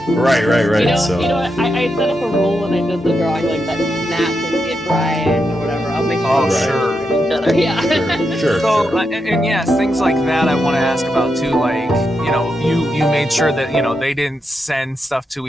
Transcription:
Already playing: felt piano D2 D3 F3 D4 F4 A4 D5, violin A4
0.07 felt piano F3 D4 E4
0.45 felt piano F3 D4 A4 C#5 E5
0.81 felt piano D2 D3 F3 D4 A4, violin F4
0.86 felt piano D5 F5
1.18 felt piano F3 D4 A4
1.23 felt piano D5 F5
1.57 felt piano F3 D4 G4
1.98 felt piano A4 D5
2.32 felt piano F3 D4 A4 A#4 D5
2.68 felt piano F3 D4 F4
3.04 felt piano A1 A2 A3 E4 A4 C#5, violin A4
3.42 felt piano A3 E4 A4 C#5
3.78 felt piano A3 E4 C#5
4.18 felt piano E4 A4
4.52 felt piano A3 E4 C#5
4.89 felt piano E3 A3 C#5 F5 A5
5.25 felt piano A#1 A#2 A3 G4 A#4 D5 G5, violin G4
5.62 felt piano A3 G4 A#4
5.98 felt piano A3 G4 A4
6.36 felt piano A#4 E5
6.72 felt piano A3 G4 A#4
7.09 felt piano A#3 G4 A#4 D5
7.45 felt piano A1 A2 A3 E4 A4 C#5, violin A4
7.82 felt piano A3 E4 C#5
8.18 felt piano A3 E4 C#5, violin C#5
8.92 felt piano A3 E4 C#5
9.30 felt piano E3 A3 A4 F5
9.34 felt piano D5
9.66 felt piano C2 C3 C4 E4 D5 E5 G5, violin B4
9.97 felt piano F#5
10.05 felt piano C4 E4 G4 E5 G5
10.41 felt piano F#3 C4 E4
10.80 felt piano C5 E5
11.15 felt piano C4 E4 G4 C5 E5
11.52 felt piano C4 E4 D5 F#5 A5
11.89 felt piano A#1 A#2 A#3 G4 D5 G5 A#5, violin A#4
12.19 felt piano C#6
12.26 felt piano A#3 G4 D5 G5 A#5
12.63 felt piano A#3 G4 A#4
13.01 felt piano D5 G5
13.37 felt piano A#3 G4 D5 G5
13.41 felt piano E5
13.73 felt piano A#3 D4 G4 C#5 E5

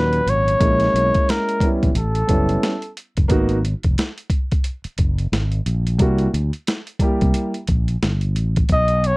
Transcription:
Already playing: fretless electric bass D#2, grand piano A#2 F#3 C#4 F#4, muted trumpet B4
0.13 closed hi-hat
0.26 fretless electric bass G#1, muted trumpet C#5, closed hi-hat
0.48 closed hi-hat
0.59 fretless electric bass A#1, grand piano G#3 A#3 C#4 E4, kick, closed hi-hat
0.80 snare, closed hi-hat
0.94 fretless electric bass B1, closed hi-hat
1.14 kick, closed hi-hat
1.29 muted trumpet A#4, snare, closed hi-hat
1.49 closed hi-hat
1.60 grand piano G3 B3 C#4 E4, kick, closed hi-hat
1.83 fretless electric bass A#1, kick, closed hi-hat
1.95 fretless electric bass A1, muted trumpet A4, closed hi-hat
2.15 closed hi-hat
2.27 fretless electric bass F#1, grand piano G3 B3 C#4 E4, kick, closed hi-hat
2.49 closed hi-hat
2.63 snare, closed hi-hat
2.82 closed hi-hat
2.97 closed hi-hat
3.17 fretless electric bass F#1, kick, closed hi-hat
3.28 fretless electric bass G#1, grand piano A#3 B3 D#4 F#4, kick, closed hi-hat
3.49 closed hi-hat
3.65 closed hi-hat
3.83 fretless electric bass F1, kick, closed hi-hat
3.98 snare, closed hi-hat
4.18 closed hi-hat
4.30 kick, closed hi-hat
4.52 kick, closed hi-hat
4.64 closed hi-hat
4.84 muted fretless electric bass stroke, closed hi-hat
4.98 fretless electric bass F#1, kick, closed hi-hat
5.18 closed hi-hat
5.32 fretless electric bass G#1, snare, closed hi-hat
5.52 closed hi-hat
5.66 fretless electric bass A#1, closed hi-hat
5.87 closed hi-hat
5.98 fretless electric bass C2, grand piano G3 A#3 E4 F#4, kick, closed hi-hat
6.18 closed hi-hat
6.34 fretless electric bass D2, closed hi-hat
6.53 closed hi-hat
6.67 snare, closed hi-hat
6.87 closed hi-hat
6.99 grand piano G3 A#3 E4 G4, kick, closed hi-hat
7.21 fretless electric bass C2, kick, closed hi-hat
7.34 closed hi-hat
7.54 closed hi-hat
7.67 fretless electric bass A#1, kick, closed hi-hat
7.88 closed hi-hat
8.02 fretless electric bass G1, snare, closed hi-hat
8.21 closed hi-hat
8.36 fretless electric bass A1, closed hi-hat
8.56 kick, closed hi-hat
8.69 fretless electric bass B1, muted trumpet D#5, kick, closed hi-hat
8.88 closed hi-hat
9.04 muted trumpet C#5, closed hi-hat

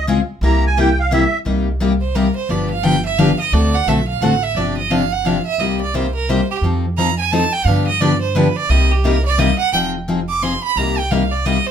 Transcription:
Already playing: upright bass C#2
0.07 steel-string acoustic guitar C#3 G#3 C4 F4 G#4
0.41 upright bass C2, steel-string acoustic guitar C3 G3 A#3 E4 G4, accordion A#5
0.67 accordion G#5
0.77 steel-string acoustic guitar C3 G3 A#3 E4 G4, accordion G5
1.00 accordion F5
1.11 steel-string acoustic guitar C3 G3 A#3 E4 G4, accordion E5
1.45 upright bass C2, steel-string acoustic guitar C3 G3 A#3 D#4 G4
1.80 steel-string acoustic guitar C3 G3 A#3 D#4 G4
2.01 violin C5
2.15 steel-string acoustic guitar C3 G3 A#3 D#4 G4, violin A#4
2.36 violin C5
2.49 upright bass G1, steel-string acoustic guitar D3 F3 B3 D4 G4, violin D5
2.71 violin F5
2.83 steel-string acoustic guitar D3 F3 B3 D4 G4, violin G5
3.06 violin E5
3.18 steel-string acoustic guitar D3 F3 B3 D4 G4, violin F5
3.40 violin D#5
3.52 upright bass D2, steel-string acoustic guitar D3 A3 C4 F#4 A4, violin D5
3.74 violin F#5
3.86 upright bass B1, steel-string acoustic guitar D3 A3 C4 F#4 A4, violin E5
4.08 violin F5
4.21 upright bass A1, steel-string acoustic guitar D3 A3 C4 F#4 A4, violin F#5
4.43 violin E5
4.55 upright bass G1, steel-string acoustic guitar C3 F3 C4 D4 G4, violin D5
4.77 violin D#5
4.90 steel-string acoustic guitar C3 F3 C4 D4 G4, violin F5
5.12 violin F#5
5.25 steel-string acoustic guitar C3 F3 C4 D4 G4, violin F5
5.46 violin E5
5.58 upright bass C2, steel-string acoustic guitar C3 G3 A#3 D#4 G4, violin D#5
5.81 violin D5
5.94 steel-string acoustic guitar C3 G3 A#3 D#4 G4, violin C5
6.15 violin A#4
6.29 steel-string acoustic guitar C3 G3 A#3 D#4 G4, violin C5
6.51 violin G4
6.61 upright bass F2, steel-string acoustic guitar F3 C4 D#4 A4
6.98 steel-string acoustic guitar F3 C4 D#4 A4, violin A#5
7.19 violin G#5
7.31 steel-string acoustic guitar F3 C4 D#4 A4, violin A5
7.53 violin G5
7.65 upright bass G2, steel-string acoustic guitar D3 F3 B3 D4 G4, violin F5
7.87 violin D#5
8.01 steel-string acoustic guitar D3 F3 B3 D4 G4, violin D5
8.21 violin C5
8.35 steel-string acoustic guitar D3 F3 B3 D4 G4, violin B4
8.56 violin D5
8.69 upright bass C2, steel-string acoustic guitar C3 G3 A#3 D#4 G4, violin D#5
8.91 violin G4
9.04 steel-string acoustic guitar C3 G3 A#3 D#4 G4, violin A#4
9.26 violin D5
9.38 steel-string acoustic guitar C3 G3 A#3 D#4 G4, violin D#5
9.59 violin F#5
9.73 upright bass F1, steel-string acoustic guitar F3 C4 D#4 G#4, violin G5
10.08 steel-string acoustic guitar F3 C4 D#4 G#4
10.29 violin D6
10.42 steel-string acoustic guitar F3 C4 D#4 G#4, violin C6
10.64 violin B5
10.76 upright bass C2, steel-string acoustic guitar C3 G3 A#3 D#4 G4, violin A#5
10.98 violin G5
11.11 steel-string acoustic guitar C3 G3 A#3 D#4 G4, violin F5
11.31 violin D5
11.45 steel-string acoustic guitar C3 G3 A#3 D#4 G4, violin D#5
11.67 violin C5

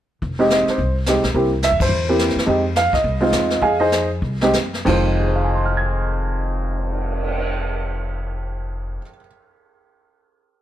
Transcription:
0.22 upright bass F1, brush sweep, kick
0.39 upright piano G#3 C4 D#4 G4
0.50 upright piano D#5, snare, hi-hat pedal
0.67 upright piano C5, muted upright bass stroke, snare
0.78 upright bass C2, brush sweep, kick
1.06 upright piano G#3 C4 D#4 G4, snare, hi-hat pedal
1.23 upright bass A#1, snare
1.34 upright bass C2, upright piano A#3 C4 E4 G4, brush sweep, kick
1.63 upright piano E5, snare, hi-hat pedal
1.72 upright bass E2
1.80 upright bass G2, upright piano C5, kick, ride
1.89 upright bass E2, brush sweep
2.09 upright piano A#3 C4 E4 G4
2.19 snare, hi-hat pedal
2.29 snare
2.35 upright bass E2, snare
2.46 upright bass F2, upright piano G#3 C4 D#4 G4, brush sweep, kick
2.76 upright piano F5, snare, hi-hat pedal
2.93 upright bass E2, upright piano D#5, kick, snare
3.04 upright bass C2, brush sweep, kick
3.21 upright piano G#3 C4 D#4 F4
3.32 upright bass E2, snare, hi-hat pedal
3.50 snare
3.62 upright bass F2, upright piano G#4 D#5 F5 G#5, brush sweep, kick
3.80 upright piano D#4 G#4 C5 D#5
3.92 snare, hi-hat pedal
4.22 upright bass C2, brush sweep, kick
4.41 upright piano G#3 C4 D#4 G4, snare
4.53 upright bass F#2, snare, hi-hat pedal
4.74 snare
4.85 upright bass F1, upright piano F2 D#3 G#3 F4, kick, crash
4.89 upright piano C5
5.07 cymbal swell
5.20 upright piano G#4
5.28 upright piano C5
5.36 upright piano F5
5.44 upright piano G#5
5.55 upright piano C6
5.65 upright piano F6
5.77 upright piano G#6

